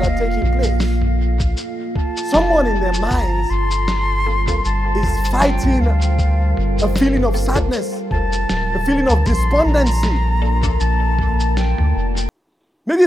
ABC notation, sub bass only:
X:1
M:4/4
L:1/16
Q:"Swing 16ths" 1/4=78
K:Gm
V:1 name="Sub bass" clef=bass
F,,,2 B,,,6 z4 F,,,4 | G,,,2 G,,,6 G,,,4- G,,, B,,, D,,2- | D,,2 G,,,6 z2 F,,,2 D,,,3 D,, | B,,,2 B,,,6 B,,,4- B,,, D,, F,,,2 |]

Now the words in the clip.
are taking place. Someone in their minds is fighting a feeling of sadness, a feeling of despondency. Maybe